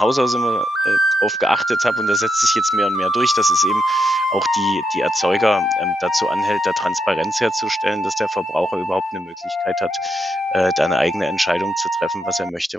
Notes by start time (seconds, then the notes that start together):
0.05 D6
0.76 G6
1.49 F6
2.20 E6
2.95 D6
3.70 C6
4.46 A#5
4.83 A5
5.20 G5
6.06 A#5
6.97 A5
9.42 F5
9.90 G5
11.08 A5
11.48 A#5
12.23 F5